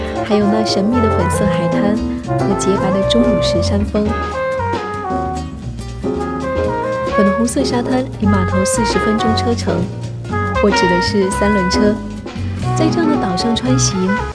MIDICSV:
0, 0, Header, 1, 7, 480
1, 0, Start_track
1, 0, Tempo, 259516
1, 1724, Time_signature, 4, 2, 24, 8
1, 26483, End_track
2, 0, Start_track
2, 0, Title_t, "Trumpet"
2, 0, Program_c, 0, 56
2, 297, Note_on_c, 0, 65, 71
2, 421, Note_off_c, 0, 65, 0
2, 568, Note_on_c, 0, 67, 68
2, 655, Note_off_c, 0, 67, 0
2, 757, Note_on_c, 0, 65, 84
2, 1470, Note_off_c, 0, 65, 0
2, 1728, Note_on_c, 0, 69, 96
2, 2228, Note_on_c, 0, 71, 90
2, 2256, Note_off_c, 0, 69, 0
2, 2486, Note_on_c, 0, 72, 99
2, 2514, Note_off_c, 0, 71, 0
2, 3450, Note_off_c, 0, 72, 0
2, 4207, Note_on_c, 0, 65, 80
2, 4470, Note_on_c, 0, 67, 78
2, 4498, Note_off_c, 0, 65, 0
2, 4646, Note_on_c, 0, 69, 92
2, 4674, Note_off_c, 0, 67, 0
2, 5149, Note_on_c, 0, 72, 94
2, 5177, Note_off_c, 0, 69, 0
2, 5412, Note_on_c, 0, 74, 97
2, 5440, Note_off_c, 0, 72, 0
2, 7039, Note_off_c, 0, 74, 0
2, 7543, Note_on_c, 0, 68, 83
2, 7973, Note_off_c, 0, 68, 0
2, 8021, Note_on_c, 0, 72, 86
2, 8502, Note_on_c, 0, 70, 81
2, 8529, Note_off_c, 0, 72, 0
2, 8828, Note_on_c, 0, 68, 88
2, 8856, Note_off_c, 0, 70, 0
2, 9332, Note_on_c, 0, 66, 73
2, 9360, Note_off_c, 0, 68, 0
2, 9962, Note_off_c, 0, 66, 0
2, 11422, Note_on_c, 0, 68, 76
2, 11839, Note_off_c, 0, 68, 0
2, 11880, Note_on_c, 0, 72, 86
2, 12373, Note_on_c, 0, 70, 91
2, 12401, Note_off_c, 0, 72, 0
2, 12649, Note_on_c, 0, 72, 101
2, 12676, Note_off_c, 0, 70, 0
2, 13105, Note_off_c, 0, 72, 0
2, 13153, Note_on_c, 0, 73, 89
2, 13749, Note_off_c, 0, 73, 0
2, 15264, Note_on_c, 0, 68, 92
2, 15678, Note_off_c, 0, 68, 0
2, 15766, Note_on_c, 0, 72, 96
2, 16234, Note_on_c, 0, 70, 94
2, 16262, Note_off_c, 0, 72, 0
2, 16476, Note_off_c, 0, 70, 0
2, 16529, Note_on_c, 0, 68, 87
2, 16931, Note_off_c, 0, 68, 0
2, 16990, Note_on_c, 0, 66, 73
2, 17583, Note_off_c, 0, 66, 0
2, 19075, Note_on_c, 0, 68, 98
2, 19496, Note_off_c, 0, 68, 0
2, 19522, Note_on_c, 0, 72, 97
2, 19644, Note_off_c, 0, 72, 0
2, 19828, Note_on_c, 0, 70, 104
2, 20435, Note_off_c, 0, 70, 0
2, 20752, Note_on_c, 0, 71, 91
2, 22304, Note_off_c, 0, 71, 0
2, 23377, Note_on_c, 0, 66, 60
2, 23853, Note_on_c, 0, 68, 70
2, 23881, Note_off_c, 0, 66, 0
2, 24116, Note_on_c, 0, 69, 80
2, 24144, Note_off_c, 0, 68, 0
2, 24337, Note_on_c, 0, 66, 66
2, 24365, Note_off_c, 0, 69, 0
2, 25073, Note_off_c, 0, 66, 0
2, 25298, Note_on_c, 0, 68, 74
2, 25809, Note_on_c, 0, 69, 68
2, 25836, Note_off_c, 0, 68, 0
2, 26018, Note_off_c, 0, 69, 0
2, 26030, Note_on_c, 0, 71, 89
2, 26268, Note_on_c, 0, 68, 66
2, 26296, Note_off_c, 0, 71, 0
2, 26483, Note_off_c, 0, 68, 0
2, 26483, End_track
3, 0, Start_track
3, 0, Title_t, "Upright piano"
3, 0, Program_c, 1, 0
3, 0, Note_on_c, 1, 57, 75
3, 0, Note_on_c, 1, 62, 63
3, 0, Note_on_c, 1, 67, 67
3, 0, Note_on_c, 1, 72, 83
3, 232, Note_off_c, 1, 57, 0
3, 234, Note_off_c, 1, 62, 0
3, 241, Note_off_c, 1, 72, 0
3, 242, Note_off_c, 1, 67, 0
3, 1251, Note_on_c, 1, 58, 54
3, 1260, Note_on_c, 1, 63, 53
3, 1263, Note_on_c, 1, 68, 52
3, 1275, Note_on_c, 1, 73, 58
3, 1501, Note_off_c, 1, 58, 0
3, 1506, Note_off_c, 1, 63, 0
3, 1507, Note_off_c, 1, 68, 0
3, 1513, Note_off_c, 1, 73, 0
3, 1544, Note_on_c, 1, 57, 57
3, 1546, Note_on_c, 1, 62, 52
3, 1549, Note_on_c, 1, 67, 52
3, 1558, Note_on_c, 1, 72, 59
3, 1959, Note_off_c, 1, 57, 0
3, 1960, Note_off_c, 1, 62, 0
3, 1962, Note_off_c, 1, 67, 0
3, 1966, Note_off_c, 1, 72, 0
3, 2019, Note_on_c, 1, 57, 71
3, 2028, Note_on_c, 1, 62, 66
3, 2035, Note_on_c, 1, 67, 67
3, 2043, Note_on_c, 1, 72, 86
3, 2191, Note_off_c, 1, 57, 0
3, 2195, Note_off_c, 1, 62, 0
3, 2199, Note_off_c, 1, 67, 0
3, 2203, Note_off_c, 1, 72, 0
3, 3176, Note_on_c, 1, 59, 73
3, 3192, Note_on_c, 1, 64, 67
3, 3194, Note_on_c, 1, 69, 61
3, 3196, Note_on_c, 1, 74, 72
3, 3880, Note_off_c, 1, 59, 0
3, 3888, Note_off_c, 1, 64, 0
3, 3890, Note_off_c, 1, 69, 0
3, 3890, Note_off_c, 1, 74, 0
3, 4437, Note_on_c, 1, 60, 81
3, 4439, Note_on_c, 1, 65, 77
3, 4442, Note_on_c, 1, 76, 87
3, 4444, Note_on_c, 1, 71, 74
3, 5066, Note_off_c, 1, 60, 0
3, 5067, Note_off_c, 1, 65, 0
3, 5068, Note_off_c, 1, 76, 0
3, 5070, Note_off_c, 1, 71, 0
3, 5889, Note_on_c, 1, 62, 67
3, 5892, Note_on_c, 1, 59, 79
3, 5902, Note_on_c, 1, 65, 71
3, 5907, Note_on_c, 1, 68, 83
3, 6053, Note_off_c, 1, 62, 0
3, 6054, Note_off_c, 1, 59, 0
3, 6059, Note_off_c, 1, 65, 0
3, 6062, Note_off_c, 1, 68, 0
3, 7507, Note_on_c, 1, 56, 49
3, 7512, Note_on_c, 1, 61, 47
3, 7513, Note_on_c, 1, 66, 45
3, 7533, Note_on_c, 1, 70, 56
3, 7761, Note_off_c, 1, 56, 0
3, 7763, Note_off_c, 1, 61, 0
3, 7764, Note_off_c, 1, 66, 0
3, 7774, Note_off_c, 1, 70, 0
3, 9413, Note_on_c, 1, 60, 47
3, 9429, Note_on_c, 1, 65, 48
3, 9429, Note_on_c, 1, 73, 56
3, 9433, Note_on_c, 1, 70, 46
3, 9677, Note_off_c, 1, 60, 0
3, 9686, Note_off_c, 1, 65, 0
3, 9686, Note_off_c, 1, 73, 0
3, 9688, Note_off_c, 1, 70, 0
3, 11163, Note_on_c, 1, 54, 66
3, 11178, Note_on_c, 1, 60, 60
3, 11181, Note_on_c, 1, 65, 65
3, 11189, Note_on_c, 1, 68, 76
3, 11800, Note_off_c, 1, 54, 0
3, 11807, Note_off_c, 1, 60, 0
3, 11809, Note_off_c, 1, 65, 0
3, 11813, Note_off_c, 1, 68, 0
3, 12136, Note_on_c, 1, 58, 69
3, 12143, Note_on_c, 1, 63, 66
3, 12161, Note_on_c, 1, 68, 62
3, 12162, Note_on_c, 1, 72, 73
3, 12766, Note_off_c, 1, 58, 0
3, 12770, Note_off_c, 1, 63, 0
3, 12779, Note_off_c, 1, 68, 0
3, 12779, Note_off_c, 1, 72, 0
3, 14033, Note_on_c, 1, 54, 70
3, 14041, Note_on_c, 1, 60, 64
3, 14054, Note_on_c, 1, 68, 80
3, 14055, Note_on_c, 1, 65, 64
3, 14488, Note_off_c, 1, 54, 0
3, 14491, Note_off_c, 1, 60, 0
3, 14498, Note_off_c, 1, 68, 0
3, 14499, Note_off_c, 1, 65, 0
3, 14519, Note_on_c, 1, 56, 68
3, 14535, Note_on_c, 1, 70, 73
3, 14538, Note_on_c, 1, 61, 60
3, 14538, Note_on_c, 1, 66, 60
3, 14696, Note_off_c, 1, 56, 0
3, 14704, Note_off_c, 1, 70, 0
3, 14706, Note_off_c, 1, 61, 0
3, 14706, Note_off_c, 1, 66, 0
3, 16655, Note_on_c, 1, 58, 56
3, 16662, Note_on_c, 1, 63, 46
3, 16665, Note_on_c, 1, 68, 48
3, 16674, Note_on_c, 1, 72, 64
3, 17348, Note_off_c, 1, 58, 0
3, 17351, Note_off_c, 1, 63, 0
3, 17353, Note_off_c, 1, 68, 0
3, 17358, Note_off_c, 1, 72, 0
3, 17872, Note_on_c, 1, 56, 68
3, 17874, Note_on_c, 1, 61, 61
3, 17875, Note_on_c, 1, 66, 62
3, 17887, Note_on_c, 1, 70, 79
3, 18049, Note_off_c, 1, 56, 0
3, 18050, Note_off_c, 1, 61, 0
3, 18050, Note_off_c, 1, 66, 0
3, 18056, Note_off_c, 1, 70, 0
3, 19791, Note_on_c, 1, 60, 68
3, 19801, Note_on_c, 1, 65, 62
3, 19810, Note_on_c, 1, 70, 66
3, 19814, Note_on_c, 1, 73, 77
3, 19965, Note_off_c, 1, 60, 0
3, 19970, Note_off_c, 1, 65, 0
3, 19974, Note_off_c, 1, 70, 0
3, 19976, Note_off_c, 1, 73, 0
3, 21697, Note_on_c, 1, 59, 77
3, 21706, Note_on_c, 1, 65, 70
3, 21710, Note_on_c, 1, 62, 72
3, 21712, Note_on_c, 1, 68, 86
3, 21874, Note_off_c, 1, 59, 0
3, 21878, Note_off_c, 1, 65, 0
3, 21881, Note_off_c, 1, 62, 0
3, 21881, Note_off_c, 1, 68, 0
3, 23640, Note_on_c, 1, 54, 64
3, 23643, Note_on_c, 1, 64, 57
3, 23645, Note_on_c, 1, 59, 61
3, 23662, Note_on_c, 1, 68, 73
3, 24076, Note_off_c, 1, 54, 0
3, 24078, Note_off_c, 1, 64, 0
3, 24079, Note_off_c, 1, 59, 0
3, 24087, Note_off_c, 1, 68, 0
3, 24115, Note_on_c, 1, 59, 63
3, 24119, Note_on_c, 1, 54, 63
3, 24134, Note_on_c, 1, 64, 58
3, 24143, Note_on_c, 1, 68, 72
3, 24280, Note_off_c, 1, 59, 0
3, 24282, Note_off_c, 1, 54, 0
3, 24289, Note_off_c, 1, 64, 0
3, 24293, Note_off_c, 1, 68, 0
3, 24768, Note_on_c, 1, 56, 64
3, 24777, Note_on_c, 1, 61, 57
3, 24781, Note_on_c, 1, 69, 72
3, 24786, Note_on_c, 1, 66, 61
3, 25021, Note_off_c, 1, 56, 0
3, 25025, Note_off_c, 1, 61, 0
3, 25027, Note_off_c, 1, 69, 0
3, 25029, Note_off_c, 1, 66, 0
3, 26483, End_track
4, 0, Start_track
4, 0, Title_t, "Bass clarinet"
4, 0, Program_c, 2, 71
4, 267, Note_on_c, 2, 45, 65
4, 397, Note_off_c, 2, 45, 0
4, 580, Note_on_c, 2, 47, 68
4, 665, Note_off_c, 2, 47, 0
4, 771, Note_on_c, 2, 45, 72
4, 1477, Note_off_c, 2, 45, 0
4, 1708, Note_on_c, 2, 48, 83
4, 2186, Note_on_c, 2, 50, 87
4, 2214, Note_off_c, 2, 48, 0
4, 2470, Note_on_c, 2, 52, 84
4, 2498, Note_off_c, 2, 50, 0
4, 3442, Note_off_c, 2, 52, 0
4, 4176, Note_on_c, 2, 45, 73
4, 4467, Note_on_c, 2, 47, 74
4, 4495, Note_off_c, 2, 45, 0
4, 4667, Note_on_c, 2, 48, 81
4, 4695, Note_off_c, 2, 47, 0
4, 5134, Note_on_c, 2, 52, 87
4, 5161, Note_off_c, 2, 48, 0
4, 5376, Note_on_c, 2, 53, 89
4, 5403, Note_off_c, 2, 52, 0
4, 7021, Note_off_c, 2, 53, 0
4, 26483, End_track
5, 0, Start_track
5, 0, Title_t, "Upright bass"
5, 0, Program_c, 3, 32
5, 0, Note_on_c, 3, 38, 84
5, 702, Note_off_c, 3, 38, 0
5, 738, Note_on_c, 3, 45, 82
5, 1663, Note_off_c, 3, 45, 0
5, 1710, Note_on_c, 3, 41, 79
5, 2428, Note_off_c, 3, 41, 0
5, 2483, Note_on_c, 3, 37, 70
5, 2669, Note_off_c, 3, 37, 0
5, 2677, Note_on_c, 3, 45, 80
5, 3393, Note_off_c, 3, 45, 0
5, 3454, Note_on_c, 3, 45, 69
5, 3637, Note_off_c, 3, 45, 0
5, 3667, Note_on_c, 3, 38, 88
5, 4106, Note_off_c, 3, 38, 0
5, 4150, Note_on_c, 3, 36, 75
5, 4589, Note_off_c, 3, 36, 0
5, 4622, Note_on_c, 3, 33, 78
5, 5065, Note_off_c, 3, 33, 0
5, 5105, Note_on_c, 3, 33, 79
5, 5548, Note_off_c, 3, 33, 0
5, 5585, Note_on_c, 3, 34, 93
5, 6178, Note_off_c, 3, 34, 0
5, 6222, Note_on_c, 3, 35, 65
5, 6370, Note_off_c, 3, 35, 0
5, 6377, Note_on_c, 3, 32, 65
5, 6519, Note_off_c, 3, 32, 0
5, 6530, Note_on_c, 3, 29, 80
5, 6983, Note_off_c, 3, 29, 0
5, 7015, Note_on_c, 3, 38, 73
5, 7467, Note_off_c, 3, 38, 0
5, 7500, Note_on_c, 3, 39, 76
5, 8418, Note_off_c, 3, 39, 0
5, 8455, Note_on_c, 3, 42, 75
5, 9377, Note_off_c, 3, 42, 0
5, 9430, Note_on_c, 3, 39, 79
5, 10142, Note_off_c, 3, 39, 0
5, 10198, Note_on_c, 3, 38, 67
5, 10381, Note_off_c, 3, 38, 0
5, 10400, Note_on_c, 3, 34, 75
5, 11108, Note_off_c, 3, 34, 0
5, 11170, Note_on_c, 3, 37, 67
5, 11342, Note_off_c, 3, 37, 0
5, 11353, Note_on_c, 3, 39, 85
5, 12065, Note_off_c, 3, 39, 0
5, 12116, Note_on_c, 3, 40, 69
5, 12293, Note_off_c, 3, 40, 0
5, 12304, Note_on_c, 3, 34, 78
5, 12906, Note_off_c, 3, 34, 0
5, 12959, Note_on_c, 3, 37, 58
5, 13098, Note_off_c, 3, 37, 0
5, 13109, Note_on_c, 3, 38, 62
5, 13262, Note_off_c, 3, 38, 0
5, 13271, Note_on_c, 3, 39, 80
5, 14186, Note_off_c, 3, 39, 0
5, 14240, Note_on_c, 3, 34, 80
5, 15149, Note_off_c, 3, 34, 0
5, 15203, Note_on_c, 3, 30, 86
5, 15907, Note_off_c, 3, 30, 0
5, 16158, Note_on_c, 3, 34, 80
5, 16601, Note_off_c, 3, 34, 0
5, 16629, Note_on_c, 3, 37, 70
5, 17076, Note_off_c, 3, 37, 0
5, 17109, Note_on_c, 3, 30, 89
5, 18019, Note_off_c, 3, 30, 0
5, 18072, Note_on_c, 3, 34, 85
5, 18979, Note_off_c, 3, 34, 0
5, 19038, Note_on_c, 3, 30, 90
5, 19476, Note_off_c, 3, 30, 0
5, 19496, Note_on_c, 3, 38, 74
5, 19944, Note_off_c, 3, 38, 0
5, 19974, Note_on_c, 3, 34, 79
5, 20422, Note_off_c, 3, 34, 0
5, 20457, Note_on_c, 3, 44, 79
5, 20903, Note_off_c, 3, 44, 0
5, 20925, Note_on_c, 3, 37, 89
5, 21839, Note_off_c, 3, 37, 0
5, 21887, Note_on_c, 3, 32, 83
5, 22597, Note_off_c, 3, 32, 0
5, 22845, Note_on_c, 3, 30, 77
5, 23312, Note_off_c, 3, 30, 0
5, 23321, Note_on_c, 3, 35, 84
5, 23790, Note_off_c, 3, 35, 0
5, 23808, Note_on_c, 3, 32, 72
5, 24273, Note_off_c, 3, 32, 0
5, 24289, Note_on_c, 3, 33, 84
5, 24752, Note_off_c, 3, 33, 0
5, 24766, Note_on_c, 3, 37, 74
5, 25230, Note_off_c, 3, 37, 0
5, 25240, Note_on_c, 3, 35, 84
5, 25707, Note_off_c, 3, 35, 0
5, 26207, Note_on_c, 3, 37, 87
5, 26483, Note_off_c, 3, 37, 0
5, 26483, End_track
6, 0, Start_track
6, 0, Title_t, "Muted upright bass strokes"
6, 22645, Note_on_c, 9, 29, 37
6, 22830, Note_off_c, 9, 29, 0
6, 26483, End_track
7, 0, Start_track
7, 0, Title_t, "Drums"
7, 281, Note_on_c, 9, 42, 52
7, 466, Note_off_c, 9, 42, 0
7, 754, Note_on_c, 9, 46, 44
7, 939, Note_off_c, 9, 46, 0
7, 1252, Note_on_c, 9, 42, 55
7, 1437, Note_off_c, 9, 42, 0
7, 1725, Note_on_c, 9, 46, 48
7, 1910, Note_off_c, 9, 46, 0
7, 2197, Note_on_c, 9, 42, 59
7, 2382, Note_off_c, 9, 42, 0
7, 2680, Note_on_c, 9, 46, 45
7, 2865, Note_off_c, 9, 46, 0
7, 3167, Note_on_c, 9, 42, 55
7, 3352, Note_off_c, 9, 42, 0
7, 3645, Note_on_c, 9, 46, 44
7, 3830, Note_off_c, 9, 46, 0
7, 4129, Note_on_c, 9, 42, 57
7, 4314, Note_off_c, 9, 42, 0
7, 4618, Note_on_c, 9, 46, 44
7, 4803, Note_off_c, 9, 46, 0
7, 5086, Note_on_c, 9, 42, 54
7, 5271, Note_off_c, 9, 42, 0
7, 5369, Note_on_c, 9, 46, 39
7, 5554, Note_off_c, 9, 46, 0
7, 5579, Note_on_c, 9, 46, 46
7, 5764, Note_off_c, 9, 46, 0
7, 6056, Note_on_c, 9, 42, 52
7, 6241, Note_off_c, 9, 42, 0
7, 6346, Note_on_c, 9, 46, 42
7, 6531, Note_off_c, 9, 46, 0
7, 6553, Note_on_c, 9, 46, 47
7, 6738, Note_off_c, 9, 46, 0
7, 7030, Note_on_c, 9, 48, 49
7, 7215, Note_off_c, 9, 48, 0
7, 7310, Note_on_c, 9, 48, 62
7, 7495, Note_off_c, 9, 48, 0
7, 7495, Note_on_c, 9, 36, 71
7, 7500, Note_on_c, 9, 49, 64
7, 7680, Note_off_c, 9, 36, 0
7, 7685, Note_off_c, 9, 49, 0
7, 7792, Note_on_c, 9, 38, 45
7, 7975, Note_on_c, 9, 42, 52
7, 7977, Note_off_c, 9, 38, 0
7, 8160, Note_off_c, 9, 42, 0
7, 8461, Note_on_c, 9, 46, 43
7, 8646, Note_off_c, 9, 46, 0
7, 8749, Note_on_c, 9, 51, 61
7, 8751, Note_on_c, 9, 38, 81
7, 8934, Note_off_c, 9, 51, 0
7, 8936, Note_off_c, 9, 38, 0
7, 9429, Note_on_c, 9, 46, 42
7, 9614, Note_off_c, 9, 46, 0
7, 9717, Note_on_c, 9, 36, 47
7, 9902, Note_off_c, 9, 36, 0
7, 9925, Note_on_c, 9, 42, 52
7, 10110, Note_off_c, 9, 42, 0
7, 10392, Note_on_c, 9, 46, 40
7, 10577, Note_off_c, 9, 46, 0
7, 10876, Note_on_c, 9, 42, 51
7, 11061, Note_off_c, 9, 42, 0
7, 11152, Note_on_c, 9, 46, 35
7, 11337, Note_off_c, 9, 46, 0
7, 11356, Note_on_c, 9, 46, 46
7, 11541, Note_off_c, 9, 46, 0
7, 11835, Note_on_c, 9, 42, 56
7, 12020, Note_off_c, 9, 42, 0
7, 12118, Note_on_c, 9, 46, 37
7, 12120, Note_on_c, 9, 38, 40
7, 12303, Note_off_c, 9, 46, 0
7, 12305, Note_off_c, 9, 38, 0
7, 12319, Note_on_c, 9, 46, 42
7, 12504, Note_off_c, 9, 46, 0
7, 12796, Note_on_c, 9, 42, 53
7, 12981, Note_off_c, 9, 42, 0
7, 13073, Note_on_c, 9, 51, 64
7, 13075, Note_on_c, 9, 38, 71
7, 13258, Note_off_c, 9, 51, 0
7, 13260, Note_off_c, 9, 38, 0
7, 13769, Note_on_c, 9, 42, 54
7, 13954, Note_off_c, 9, 42, 0
7, 14057, Note_on_c, 9, 46, 38
7, 14242, Note_off_c, 9, 46, 0
7, 14248, Note_on_c, 9, 46, 44
7, 14433, Note_off_c, 9, 46, 0
7, 14743, Note_on_c, 9, 42, 53
7, 14928, Note_off_c, 9, 42, 0
7, 15205, Note_on_c, 9, 46, 46
7, 15390, Note_off_c, 9, 46, 0
7, 15696, Note_on_c, 9, 42, 53
7, 15881, Note_off_c, 9, 42, 0
7, 15984, Note_on_c, 9, 46, 39
7, 16169, Note_off_c, 9, 46, 0
7, 16179, Note_on_c, 9, 46, 44
7, 16364, Note_off_c, 9, 46, 0
7, 16457, Note_on_c, 9, 51, 69
7, 16459, Note_on_c, 9, 38, 81
7, 16642, Note_off_c, 9, 51, 0
7, 16644, Note_off_c, 9, 38, 0
7, 17140, Note_on_c, 9, 46, 46
7, 17325, Note_off_c, 9, 46, 0
7, 17594, Note_on_c, 9, 42, 55
7, 17779, Note_off_c, 9, 42, 0
7, 17888, Note_on_c, 9, 46, 40
7, 17890, Note_on_c, 9, 38, 38
7, 18073, Note_off_c, 9, 46, 0
7, 18075, Note_off_c, 9, 38, 0
7, 18086, Note_on_c, 9, 46, 47
7, 18271, Note_off_c, 9, 46, 0
7, 18551, Note_on_c, 9, 42, 54
7, 18736, Note_off_c, 9, 42, 0
7, 19024, Note_on_c, 9, 46, 45
7, 19209, Note_off_c, 9, 46, 0
7, 19501, Note_on_c, 9, 42, 58
7, 19686, Note_off_c, 9, 42, 0
7, 19789, Note_on_c, 9, 51, 70
7, 19791, Note_on_c, 9, 38, 82
7, 19974, Note_off_c, 9, 51, 0
7, 19975, Note_off_c, 9, 38, 0
7, 20454, Note_on_c, 9, 42, 55
7, 20639, Note_off_c, 9, 42, 0
7, 20734, Note_on_c, 9, 46, 39
7, 20919, Note_off_c, 9, 46, 0
7, 20926, Note_on_c, 9, 46, 46
7, 20928, Note_on_c, 9, 38, 39
7, 21111, Note_off_c, 9, 46, 0
7, 21113, Note_off_c, 9, 38, 0
7, 21210, Note_on_c, 9, 36, 51
7, 21395, Note_off_c, 9, 36, 0
7, 21405, Note_on_c, 9, 42, 56
7, 21590, Note_off_c, 9, 42, 0
7, 21693, Note_on_c, 9, 46, 41
7, 21694, Note_on_c, 9, 36, 50
7, 21878, Note_off_c, 9, 46, 0
7, 21879, Note_off_c, 9, 36, 0
7, 21883, Note_on_c, 9, 46, 48
7, 22068, Note_off_c, 9, 46, 0
7, 22381, Note_on_c, 9, 42, 52
7, 22566, Note_off_c, 9, 42, 0
7, 22672, Note_on_c, 9, 38, 48
7, 22850, Note_on_c, 9, 51, 54
7, 22857, Note_off_c, 9, 38, 0
7, 23035, Note_off_c, 9, 51, 0
7, 23337, Note_on_c, 9, 44, 54
7, 23337, Note_on_c, 9, 51, 68
7, 23522, Note_off_c, 9, 44, 0
7, 23522, Note_off_c, 9, 51, 0
7, 23631, Note_on_c, 9, 51, 45
7, 23816, Note_off_c, 9, 51, 0
7, 23820, Note_on_c, 9, 51, 56
7, 24005, Note_off_c, 9, 51, 0
7, 24101, Note_on_c, 9, 51, 45
7, 24286, Note_off_c, 9, 51, 0
7, 24289, Note_on_c, 9, 44, 45
7, 24289, Note_on_c, 9, 51, 63
7, 24473, Note_off_c, 9, 44, 0
7, 24473, Note_off_c, 9, 51, 0
7, 24584, Note_on_c, 9, 51, 41
7, 24769, Note_off_c, 9, 51, 0
7, 24774, Note_on_c, 9, 51, 61
7, 24959, Note_off_c, 9, 51, 0
7, 25056, Note_on_c, 9, 36, 50
7, 25241, Note_off_c, 9, 36, 0
7, 25248, Note_on_c, 9, 44, 61
7, 25248, Note_on_c, 9, 51, 63
7, 25433, Note_off_c, 9, 44, 0
7, 25433, Note_off_c, 9, 51, 0
7, 25728, Note_on_c, 9, 51, 61
7, 25912, Note_off_c, 9, 51, 0
7, 26196, Note_on_c, 9, 44, 52
7, 26196, Note_on_c, 9, 51, 64
7, 26381, Note_off_c, 9, 44, 0
7, 26381, Note_off_c, 9, 51, 0
7, 26483, End_track
0, 0, End_of_file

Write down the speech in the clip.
还有那神秘的粉色海滩和洁白的钟乳石山峰。粉红色沙滩离码头四十分钟车程，我指的是三轮车。在这样的岛上穿行，